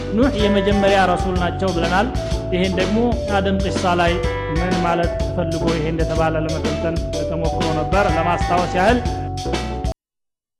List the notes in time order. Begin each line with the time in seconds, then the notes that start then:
Already playing: F#1 G4 B4
0.07 D4 E4 G4 D5
0.22 G1 D5, kick, closed hi-hat
0.32 snare
0.38 G1 G3 D4 E4 F#4 G4 B4 D5, kick, closed hi-hat
0.71 A1 A3 F#4 G5, kick, closed hi-hat
0.78 G1 D4 F#4 G4 B4
0.87 G1 F#3 B3 D4 F#4 B4, snare, closed hi-hat
1.04 D4 F#4 G4 A4
1.19 F1 F#5, kick, closed hi-hat
1.36 F#1 C#4 E4 F#4 A4, kick, closed hi-hat
1.68 closed hi-hat
1.75 B1 C#4 E4 F#4 B4
1.83 A3 C#4 E4 A4, snare, closed hi-hat
2.00 C#4 E4 F#4 A4
2.15 A1 E5, kick, snare, closed hi-hat
2.25 snare
2.31 A1 C#4 E4 F#4 A4, kick, closed hi-hat
2.63 E1, closed hi-hat
2.72 C#4 E4 F#4 A4
2.79 F#1 A3 C#4 E4 A4, snare, closed hi-hat
2.95 C#4 E4 F#4 A4
3.12 D#1 D5, kick, open hi-hat
3.28 E1 D4 E4 G4 B4, closed hi-hat
3.60 kick, closed hi-hat
3.67 F#1 D4 E4 G4 B4
3.75 G3 D4 E4 B4, snare, closed hi-hat
3.92 D4 E4 G4 D5
4.07 G1 F#3 D4 B4, kick, closed hi-hat
4.23 G1 G3 D4 E4 F#4 G4 B4, kick, closed hi-hat
4.55 A1 A3 F#4 F#5, kick, closed hi-hat
4.64 D4 F#4 G4 D5
4.71 G1 B3 D4 F#4 B4, snare, closed hi-hat
4.88 D4 F#4 G4 C#5
4.96 D#5
5.03 G1 E5, kick, closed hi-hat
5.12 F#1
5.20 F#1 C#4 E4 F#4 A4, kick, closed hi-hat
5.52 closed hi-hat
5.60 B1 C#4 E4 F#4 A4
5.67 A3 C#4 E4 A4, snare, closed hi-hat
5.85 C#4 E4 F#4 B4
5.99 A1 E5, kick, closed hi-hat
6.08 snare
6.15 A1 C#4 E4 F#4 B4, kick, closed hi-hat
6.48 E1 C#5, closed hi-hat
6.56 C#4 E4 F#4 A4
6.64 A3 C#4 E4 A4 E5, snare, closed hi-hat
6.80 C#4 E4 F#4 A4
6.96 F#1, kick, closed hi-hat
7.13 E1 D4 E4 G4 B4 D5, closed hi-hat
7.45 F#5, kick, closed hi-hat
7.52 F#1 D4 E4 G4 B4
7.61 B3 D4 G4 B4, snare, closed hi-hat
7.76 D4 E4 G4 B4
7.92 G1 F#3 D4 F#5, kick, snare, closed hi-hat
8.02 snare
8.08 G1 G3 D4 E4 F#4 G4 B4 G5, kick, closed hi-hat
8.41 A1 A3 F#4 G5, kick, closed hi-hat
8.48 D4 F#4 G4 B4
8.56 G1 B3 D4 F#4 B4, snare, closed hi-hat
8.72 D4 F#4 G4 B4
8.88 F1 F#5, kick, closed hi-hat
9.05 F#1 C#4 E4 F#4 A4, kick, closed hi-hat
9.37 closed hi-hat
9.45 B1 C#4 E4 F#4 B4
9.53 A3 C#4 E4 A4, snare, closed hi-hat
9.69 C#4 E4 F#4 A4
9.84 A1 E5, kick, closed hi-hat